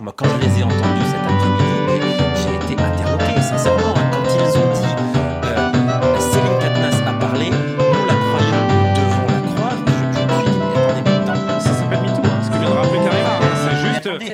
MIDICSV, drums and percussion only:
0, 0, Header, 1, 2, 480
1, 0, Start_track
1, 0, Key_signature, 1, "major"
1, 0, Tempo, 591133
1, 333, Time_signature, 4, 2, 24, 8
1, 11357, End_track
2, 0, Start_track
2, 0, Title_t, "Pandeiro"
2, 195, Note_on_c, 9, 54, 102
2, 277, Note_off_c, 9, 54, 0
2, 335, Note_on_c, 9, 54, 76
2, 416, Note_off_c, 9, 54, 0
2, 466, Note_on_c, 9, 54, 33
2, 547, Note_off_c, 9, 54, 0
2, 567, Note_on_c, 9, 54, 60
2, 649, Note_off_c, 9, 54, 0
2, 674, Note_on_c, 9, 54, 70
2, 755, Note_off_c, 9, 54, 0
2, 814, Note_on_c, 9, 54, 80
2, 895, Note_off_c, 9, 54, 0
2, 947, Note_on_c, 9, 54, 28
2, 1029, Note_off_c, 9, 54, 0
2, 1046, Note_on_c, 9, 54, 55
2, 1127, Note_off_c, 9, 54, 0
2, 1159, Note_on_c, 9, 54, 60
2, 1240, Note_off_c, 9, 54, 0
2, 1296, Note_on_c, 9, 54, 69
2, 1377, Note_off_c, 9, 54, 0
2, 1422, Note_on_c, 9, 54, 28
2, 1503, Note_off_c, 9, 54, 0
2, 1528, Note_on_c, 9, 54, 47
2, 1609, Note_off_c, 9, 54, 0
2, 1639, Note_on_c, 9, 54, 60
2, 1720, Note_off_c, 9, 54, 0
2, 1777, Note_on_c, 9, 54, 81
2, 1858, Note_off_c, 9, 54, 0
2, 1901, Note_on_c, 9, 54, 33
2, 1982, Note_off_c, 9, 54, 0
2, 2006, Note_on_c, 9, 54, 54
2, 2087, Note_off_c, 9, 54, 0
2, 2119, Note_on_c, 9, 54, 61
2, 2200, Note_off_c, 9, 54, 0
2, 2257, Note_on_c, 9, 54, 66
2, 2338, Note_off_c, 9, 54, 0
2, 2381, Note_on_c, 9, 54, 34
2, 2463, Note_off_c, 9, 54, 0
2, 2487, Note_on_c, 9, 54, 54
2, 2569, Note_off_c, 9, 54, 0
2, 2598, Note_on_c, 9, 54, 66
2, 2679, Note_off_c, 9, 54, 0
2, 2731, Note_on_c, 9, 54, 75
2, 2813, Note_off_c, 9, 54, 0
2, 2865, Note_on_c, 9, 54, 31
2, 2946, Note_off_c, 9, 54, 0
2, 2967, Note_on_c, 9, 54, 57
2, 3048, Note_off_c, 9, 54, 0
2, 3073, Note_on_c, 9, 54, 66
2, 3155, Note_off_c, 9, 54, 0
2, 3210, Note_on_c, 9, 54, 77
2, 3292, Note_off_c, 9, 54, 0
2, 3342, Note_on_c, 9, 54, 31
2, 3423, Note_off_c, 9, 54, 0
2, 3446, Note_on_c, 9, 54, 59
2, 3527, Note_off_c, 9, 54, 0
2, 3557, Note_on_c, 9, 54, 61
2, 3638, Note_off_c, 9, 54, 0
2, 3694, Note_on_c, 9, 54, 73
2, 3775, Note_off_c, 9, 54, 0
2, 3822, Note_on_c, 9, 54, 30
2, 3903, Note_off_c, 9, 54, 0
2, 3923, Note_on_c, 9, 54, 56
2, 4004, Note_off_c, 9, 54, 0
2, 4039, Note_on_c, 9, 54, 61
2, 4120, Note_off_c, 9, 54, 0
2, 4174, Note_on_c, 9, 54, 77
2, 4255, Note_off_c, 9, 54, 0
2, 4301, Note_on_c, 9, 54, 31
2, 4382, Note_off_c, 9, 54, 0
2, 4407, Note_on_c, 9, 54, 58
2, 4488, Note_off_c, 9, 54, 0
2, 4522, Note_on_c, 9, 54, 65
2, 4603, Note_off_c, 9, 54, 0
2, 4660, Note_on_c, 9, 54, 83
2, 4741, Note_off_c, 9, 54, 0
2, 4789, Note_on_c, 9, 54, 28
2, 4871, Note_off_c, 9, 54, 0
2, 4892, Note_on_c, 9, 54, 57
2, 4974, Note_off_c, 9, 54, 0
2, 5006, Note_on_c, 9, 54, 61
2, 5087, Note_off_c, 9, 54, 0
2, 5138, Note_on_c, 9, 54, 69
2, 5219, Note_off_c, 9, 54, 0
2, 5269, Note_on_c, 9, 54, 28
2, 5350, Note_off_c, 9, 54, 0
2, 5373, Note_on_c, 9, 54, 54
2, 5455, Note_off_c, 9, 54, 0
2, 5483, Note_on_c, 9, 54, 66
2, 5564, Note_off_c, 9, 54, 0
2, 5621, Note_on_c, 9, 54, 75
2, 5702, Note_off_c, 9, 54, 0
2, 5748, Note_on_c, 9, 54, 34
2, 5829, Note_off_c, 9, 54, 0
2, 5855, Note_on_c, 9, 54, 58
2, 5937, Note_off_c, 9, 54, 0
2, 5966, Note_on_c, 9, 54, 62
2, 6048, Note_off_c, 9, 54, 0
2, 6105, Note_on_c, 9, 54, 76
2, 6186, Note_off_c, 9, 54, 0
2, 6230, Note_on_c, 9, 54, 35
2, 6312, Note_off_c, 9, 54, 0
2, 6330, Note_on_c, 9, 54, 60
2, 6411, Note_off_c, 9, 54, 0
2, 6443, Note_on_c, 9, 54, 68
2, 6524, Note_off_c, 9, 54, 0
2, 6573, Note_on_c, 9, 54, 81
2, 6655, Note_off_c, 9, 54, 0
2, 6701, Note_on_c, 9, 54, 30
2, 6782, Note_off_c, 9, 54, 0
2, 6809, Note_on_c, 9, 54, 60
2, 6890, Note_off_c, 9, 54, 0
2, 6922, Note_on_c, 9, 54, 62
2, 7004, Note_off_c, 9, 54, 0
2, 7059, Note_on_c, 9, 54, 69
2, 7140, Note_off_c, 9, 54, 0
2, 7186, Note_on_c, 9, 54, 29
2, 7267, Note_off_c, 9, 54, 0
2, 7292, Note_on_c, 9, 54, 55
2, 7373, Note_off_c, 9, 54, 0
2, 7401, Note_on_c, 9, 54, 61
2, 7482, Note_off_c, 9, 54, 0
2, 7539, Note_on_c, 9, 54, 83
2, 7620, Note_off_c, 9, 54, 0
2, 7663, Note_on_c, 9, 54, 28
2, 7745, Note_off_c, 9, 54, 0
2, 7769, Note_on_c, 9, 54, 62
2, 7850, Note_off_c, 9, 54, 0
2, 7876, Note_on_c, 9, 54, 64
2, 7957, Note_off_c, 9, 54, 0
2, 8013, Note_on_c, 9, 54, 81
2, 8094, Note_off_c, 9, 54, 0
2, 8142, Note_on_c, 9, 54, 34
2, 8223, Note_off_c, 9, 54, 0
2, 8247, Note_on_c, 9, 54, 61
2, 8328, Note_off_c, 9, 54, 0
2, 8354, Note_on_c, 9, 54, 69
2, 8436, Note_off_c, 9, 54, 0
2, 8496, Note_on_c, 9, 54, 78
2, 8577, Note_off_c, 9, 54, 0
2, 8628, Note_on_c, 9, 54, 29
2, 8709, Note_off_c, 9, 54, 0
2, 8729, Note_on_c, 9, 54, 56
2, 8810, Note_off_c, 9, 54, 0
2, 8843, Note_on_c, 9, 54, 63
2, 8925, Note_off_c, 9, 54, 0
2, 8983, Note_on_c, 9, 54, 74
2, 9064, Note_off_c, 9, 54, 0
2, 9108, Note_on_c, 9, 54, 30
2, 9189, Note_off_c, 9, 54, 0
2, 9216, Note_on_c, 9, 54, 55
2, 9297, Note_off_c, 9, 54, 0
2, 9330, Note_on_c, 9, 54, 66
2, 9411, Note_off_c, 9, 54, 0
2, 9465, Note_on_c, 9, 54, 85
2, 9547, Note_off_c, 9, 54, 0
2, 9595, Note_on_c, 9, 54, 30
2, 9677, Note_off_c, 9, 54, 0
2, 9696, Note_on_c, 9, 54, 52
2, 9777, Note_off_c, 9, 54, 0
2, 9804, Note_on_c, 9, 54, 57
2, 9885, Note_off_c, 9, 54, 0
2, 9943, Note_on_c, 9, 54, 79
2, 10024, Note_off_c, 9, 54, 0
2, 10068, Note_on_c, 9, 54, 32
2, 10149, Note_off_c, 9, 54, 0
2, 10173, Note_on_c, 9, 54, 60
2, 10254, Note_off_c, 9, 54, 0
2, 10282, Note_on_c, 9, 54, 61
2, 10364, Note_off_c, 9, 54, 0
2, 10420, Note_on_c, 9, 54, 79
2, 10502, Note_off_c, 9, 54, 0
2, 10548, Note_on_c, 9, 54, 30
2, 10629, Note_off_c, 9, 54, 0
2, 10651, Note_on_c, 9, 54, 57
2, 10732, Note_off_c, 9, 54, 0
2, 10764, Note_on_c, 9, 54, 59
2, 10846, Note_off_c, 9, 54, 0
2, 10901, Note_on_c, 9, 54, 70
2, 10982, Note_off_c, 9, 54, 0
2, 11026, Note_on_c, 9, 54, 30
2, 11108, Note_off_c, 9, 54, 0
2, 11129, Note_on_c, 9, 54, 56
2, 11210, Note_off_c, 9, 54, 0
2, 11246, Note_on_c, 9, 54, 61
2, 11327, Note_off_c, 9, 54, 0
2, 11357, End_track
0, 0, End_of_file